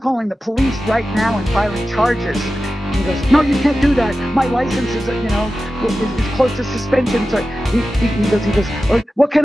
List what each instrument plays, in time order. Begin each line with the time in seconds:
0.58 fingered electric bass G1, overdriven electric guitar G2 D3 G3, kick, closed hi-hat
0.87 closed hi-hat
1.17 snare, closed hi-hat
1.46 fingered electric bass A#1, overdriven electric guitar A#2 F3 A#3, kick, closed hi-hat
1.76 closed hi-hat
2.06 closed hi-hat
2.33 fingered electric bass G1, overdriven electric guitar G2 D3 G3, snare, closed hi-hat
2.64 closed hi-hat
2.92 fingered electric bass C#2, overdriven electric guitar C#3 G#3 C#4, kick, closed hi-hat
3.23 fingered electric bass C2, overdriven electric guitar C3 G3 C4, kick, closed hi-hat
3.52 snare, closed hi-hat
3.82 fingered electric bass F1, overdriven electric guitar F2 C3 F3, kick, closed hi-hat
4.12 closed hi-hat
4.42 closed hi-hat
4.70 fingered electric bass A#1, overdriven electric guitar A#2 F3 A#3, snare, closed hi-hat
5.00 closed hi-hat
5.29 fingered electric bass E1, overdriven electric guitar E2 B2 E3, kick, closed hi-hat
5.59 closed hi-hat
5.89 snare, closed hi-hat
6.18 fingered electric bass G1, overdriven electric guitar G2 D3 G3, kick, closed hi-hat
6.48 closed hi-hat
6.77 closed hi-hat
7.06 fingered electric bass E1, overdriven electric guitar E2 B2 E3, snare, closed hi-hat
7.36 closed hi-hat
7.65 fingered electric bass A#1, overdriven electric guitar A#2 F3 A#3, kick, closed hi-hat
7.93 fingered electric bass A1, overdriven electric guitar A2 E3 A3, kick, closed hi-hat
8.24 snare, closed hi-hat
8.53 fingered electric bass D2, overdriven electric guitar D3 A3 D4, kick, closed hi-hat
8.69 snare
8.82 fingered electric bass A1, overdriven electric guitar A2 E3 A3, kick, closed hi-hat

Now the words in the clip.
calling the police right now and filing charges." And he goes, "No, you can't do that. My license is, you know, is, is close to suspension." So he, he, he goes, he goes, oh, "What can